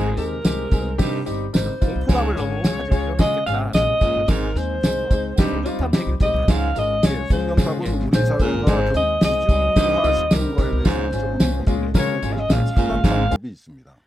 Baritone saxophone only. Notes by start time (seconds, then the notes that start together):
Already playing: G#2
0.99 G2
2.08 G#2
4.01 A#2
4.29 G#2
5.39 G2
6.48 G#2
8.40 A#2
8.67 G#2
9.76 G2
10.85 G#2
12.77 A#2
13.04 G#2